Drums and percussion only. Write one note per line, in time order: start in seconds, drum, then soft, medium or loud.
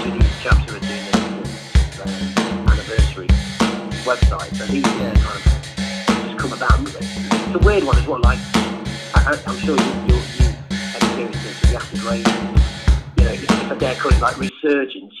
0.05 high conga medium
0.19 kick medium
0.19 open hi-hat medium
0.19 muted conga soft
0.19 low conga medium
0.51 kick medium
0.51 closed hi-hat medium
0.51 muted conga soft
0.51 low conga medium
0.68 closed hi-hat medium
0.82 open hi-hat medium
0.82 high conga medium
1.13 snare loud
1.13 clap loud
1.13 closed hi-hat medium
1.13 muted conga soft
1.13 high conga loud
1.44 open hi-hat medium
1.44 muted conga soft
1.44 low conga medium
1.75 kick loud
1.75 closed hi-hat loud
1.75 muted conga soft
1.92 closed hi-hat medium
2.05 open hi-hat medium
2.05 muted conga soft
2.05 high conga medium
2.21 high conga medium
2.36 snare loud
2.36 clap loud
2.36 closed hi-hat loud
2.36 muted conga soft
2.51 high conga medium
2.66 kick medium
2.66 open hi-hat medium
2.66 muted conga soft
2.66 low conga medium
2.98 kick medium
2.98 closed hi-hat medium
2.98 muted conga soft
2.98 low conga medium
3.28 kick loud
3.28 open hi-hat medium
3.28 high conga medium
3.60 snare loud
3.60 clap loud
3.60 closed hi-hat loud
3.60 high conga medium
3.91 open hi-hat medium
3.91 muted conga soft
3.91 low conga medium
4.22 kick loud
4.22 closed hi-hat loud
4.22 muted conga soft
4.39 closed hi-hat medium
4.52 open hi-hat medium
4.52 muted conga soft
4.52 high conga medium
4.69 high conga medium
4.85 snare loud
4.85 clap medium
4.85 closed hi-hat loud
5.00 high conga medium
5.15 kick medium
5.15 open hi-hat medium
5.15 muted conga soft
5.15 low conga medium
5.46 kick medium
5.46 closed hi-hat medium
5.46 muted conga soft
5.46 low conga medium
5.63 closed hi-hat medium
5.77 open hi-hat medium
5.77 muted conga soft
5.77 high conga medium
6.07 snare loud
6.07 clap loud
6.07 closed hi-hat loud
6.07 muted conga soft
6.07 high conga medium
6.39 open hi-hat medium
6.39 low conga medium
6.70 kick loud
6.70 closed hi-hat loud
6.70 muted conga soft
6.86 closed hi-hat medium
7.00 open hi-hat medium
7.00 high conga medium
7.16 high conga medium
7.32 snare loud
7.32 clap medium
7.32 closed hi-hat loud
7.32 muted conga soft
7.47 high conga medium
7.61 kick medium
7.61 open hi-hat medium
7.61 muted conga soft
7.61 low conga medium
7.92 kick medium
7.92 closed hi-hat medium
7.92 muted conga soft
7.92 low conga medium
8.23 kick loud
8.23 open hi-hat medium
8.23 high conga medium
8.54 snare loud
8.54 clap loud
8.54 closed hi-hat medium
8.54 muted conga soft
8.54 high conga medium
8.85 open hi-hat medium
8.85 muted conga soft
8.85 low conga medium
9.16 kick loud
9.16 closed hi-hat loud
9.16 muted conga soft
9.33 closed hi-hat medium
9.47 open hi-hat medium
9.47 muted conga soft
9.47 high conga medium
9.63 high conga medium
9.78 snare loud
9.78 clap medium
9.78 closed hi-hat loud
9.94 high conga medium
10.08 kick medium
10.08 open hi-hat medium
10.08 muted conga soft
10.08 low conga medium
10.39 kick medium
10.39 closed hi-hat medium
10.39 muted conga soft
10.39 low conga medium
10.71 open hi-hat medium
10.71 muted conga soft
10.71 high conga medium
11.01 snare loud
11.01 clap loud
11.01 closed hi-hat medium
11.01 high conga medium
11.33 open hi-hat medium
11.33 low conga medium
11.64 kick loud
11.64 closed hi-hat loud
11.64 muted conga soft
11.80 closed hi-hat medium
11.94 open hi-hat medium
11.94 high conga medium
12.11 high conga medium
12.26 snare loud
12.26 clap loud
12.26 closed hi-hat medium
12.41 high conga medium
12.55 kick medium
12.55 open hi-hat medium
12.55 low conga medium
12.87 kick medium
12.87 closed hi-hat medium
12.87 muted conga soft
12.87 low conga medium
13.18 kick loud
13.18 open hi-hat medium
13.18 muted conga soft
13.18 high conga medium
13.49 snare loud
13.49 clap loud
13.49 closed hi-hat loud
13.49 muted conga soft
13.49 high conga medium
13.80 open hi-hat medium
13.80 muted conga soft
13.80 low conga medium
14.11 kick loud
14.11 closed hi-hat loud
14.11 muted conga soft
14.27 closed hi-hat medium
14.41 open hi-hat medium
14.41 muted conga soft
14.41 high conga medium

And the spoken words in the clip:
through these chaps who are doing the, the sort of um, anniversary website. So these things Yeah. kind of just come about. It's a weird one as well. Like I, I'm sure you you're, you've experienced this with the Acid Reign. You know, if, if I dare call it like resurgence,